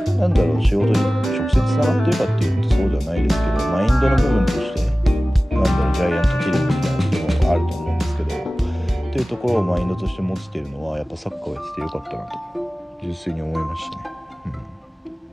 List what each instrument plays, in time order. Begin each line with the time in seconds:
0.06 tine electric piano G2, closed hi-hat, tambourine
0.21 muted clean electric guitar stroke
0.35 tine electric piano A2, fm electric piano B3 C4 E4 G4, clean electric guitar C4 G4 C5, kick, closed hi-hat
0.51 muted clean electric guitar stroke
0.65 muted clean electric guitar stroke, kick, closed hi-hat, tambourine
0.80 tine electric piano A2, fm electric piano B3 C4 E4 G4, clean electric guitar C4 G4 C5
0.94 tine electric piano G#2, alto saxophone C4, muted clean electric guitar stroke, snare, clap, closed hi-hat, tambourine
1.10 muted clean electric guitar stroke
1.23 clean electric guitar C4 G4 B4, alto saxophone D4, closed hi-hat, tambourine
1.39 muted clean electric guitar stroke
1.53 tine electric piano A2, alto saxophone C4, muted clean electric guitar stroke, kick, closed hi-hat, tambourine
1.68 clean electric guitar C4 G4 B4
1.82 tine electric piano G#2, fm electric piano B3 C4 E4 A4, alto saxophone B3, clean electric guitar C4 G4 B4, closed hi-hat, tambourine
1.98 alto saxophone A3, muted clean electric guitar stroke
2.12 muted clean electric guitar stroke, snare, clap, closed hi-hat, tambourine
2.27 tine electric piano A2, muted clean electric guitar stroke
2.41 tine electric piano G2, clean electric guitar C4 G4 B4, closed hi-hat, tambourine
2.57 tine electric piano A2, clean electric guitar C4 G4 B4
2.70 tine electric piano B1, fm electric piano A3 C#4 D4 F#4, clean electric guitar D4 A4 C#5, kick, closed hi-hat, tambourine
2.86 muted clean electric guitar stroke
3.00 muted clean electric guitar stroke, closed hi-hat, tambourine
3.15 tine electric piano B1, fm electric piano A3 C#4 D4 F#4, clean electric guitar D4 A4 C#5
3.29 tine electric piano A1, alto saxophone A3, muted clean electric guitar stroke, snare, clap, closed hi-hat, tambourine
3.45 muted clean electric guitar stroke
3.58 clean electric guitar D4 A4 D5, closed hi-hat, tambourine
3.74 alto saxophone D4, muted clean electric guitar stroke
3.88 tine electric piano B1, alto saxophone C#4, muted clean electric guitar stroke, kick, closed hi-hat, tambourine
4.03 clean electric guitar D4 A4 C#5
4.17 tine electric piano A1, fm electric piano A3 C#4 D4 F#4, alto saxophone B3, clean electric guitar D4 A4 C#5, kick, closed hi-hat, tambourine
4.33 muted clean electric guitar stroke
4.47 muted clean electric guitar stroke, snare, clap, closed hi-hat, tambourine
4.62 muted clean electric guitar stroke
4.77 tine electric piano A1, closed hi-hat, tambourine
4.92 muted clean electric guitar stroke
5.05 tine electric piano C2, fm electric piano A#3 D4 D#4 G4, clean electric guitar D#4 A#4 D#5, kick, closed hi-hat
5.21 muted clean electric guitar stroke
5.35 muted clean electric guitar stroke, kick, closed hi-hat
5.51 tine electric piano C2, fm electric piano A#3 D4 D#4 F4, clean electric guitar D#4 A#4 D#5
5.65 tine electric piano C2, alto saxophone G3, muted clean electric guitar stroke, snare, clap, closed hi-hat, tambourine
5.81 muted clean electric guitar stroke
5.94 clean electric guitar D#4 A#4 D5, closed hi-hat, tambourine
6.10 alto saxophone D4, muted clean electric guitar stroke
6.24 tine electric piano C3, muted clean electric guitar stroke, kick, snare, tambourine
6.39 clean electric guitar D#4 A#4 D5, snare
6.53 tine electric piano C3, fm electric piano A#3 D4 D#4 G4, clean electric guitar D#4 A#4 D5, snare, tambourine
6.69 tine electric piano C#3, alto saxophone C4, muted clean electric guitar stroke, snare
6.82 tine electric piano C3, muted clean electric guitar stroke, snare, tambourine
6.98 tine electric piano G2, muted clean electric guitar stroke, snare
7.12 clean electric guitar D#4 A#4 D5, snare, tambourine
7.27 tine electric piano D2, clean electric guitar D#4 A#4 D5, snare
7.41 tine electric piano E2, fm electric piano B3 D4 F#4 G4, clean electric guitar G4 D5 F#5, kick, closed hi-hat, tambourine
7.57 muted clean electric guitar stroke
7.71 muted clean electric guitar stroke, closed hi-hat, tambourine
7.86 tine electric piano E2, clean electric guitar G4 D5 F#5
8.00 tine electric piano D2, snare, clap, closed hi-hat, tambourine
8.16 muted clean electric guitar stroke
8.29 fm electric piano F#4 A4, clean electric guitar G4 D5 F#5, closed hi-hat, tambourine
8.45 fm electric piano B3 D4 F#4 A4, muted clean electric guitar stroke
8.59 tine electric piano E2, muted clean electric guitar stroke, kick, closed hi-hat, tambourine
8.74 muted clean electric guitar stroke
8.88 tine electric piano D2, clean electric guitar G4 D5 F#5, kick, closed hi-hat, tambourine
9.03 clean electric guitar G4 D5 G5
9.17 muted clean electric guitar stroke, snare, clap, closed hi-hat, tambourine
9.33 fm electric piano E4 C#5, muted clean electric guitar stroke
9.47 tine electric piano G2, fm electric piano D4 B4, clean electric guitar G4 D5 F#5, closed hi-hat, tambourine
9.62 fm electric piano B3 G4, muted clean electric guitar stroke
9.76 tine electric piano A2, fm electric piano B3 C4 E4 G4, clean electric guitar C4 G4 B4, kick, closed hi-hat, tambourine
9.92 muted clean electric guitar stroke
10.06 muted clean electric guitar stroke, kick, closed hi-hat, tambourine
10.21 tine electric piano A2, clean electric guitar C4 G4 B4
10.36 tine electric piano G#2, snare, clap, closed hi-hat, tambourine
10.51 muted clean electric guitar stroke
10.64 clean electric guitar C4 G4 B4, fm electric piano E4 G4, closed hi-hat, tambourine
10.80 fm electric piano B3 C4 E4 G4, muted clean electric guitar stroke
10.94 tine electric piano A2, muted clean electric guitar stroke, kick, closed hi-hat, tambourine
11.09 muted clean electric guitar stroke
11.23 tine electric piano G#2, clean electric guitar C4 G4 B4, closed hi-hat, tambourine
11.39 clean electric guitar C4 G4 B4
11.52 muted clean electric guitar stroke, snare, clap, closed hi-hat, tambourine
11.68 tine electric piano A2, clean electric guitar C4 G4 B4
11.82 tine electric piano F#2, clean electric guitar C4 G4 C5, closed hi-hat, tambourine
11.98 tine electric piano G2, muted clean electric guitar stroke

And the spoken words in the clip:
なんだろう仕事に直接つながってるかっていうとそうではないですけどマインドの部分としてなんだろうジャイアントキリングみたいな言葉もあると思うんですけどっていうところをマインドとして持つっていうのはやっぱサッカーをやっててよかったなと純粋に思いましたね。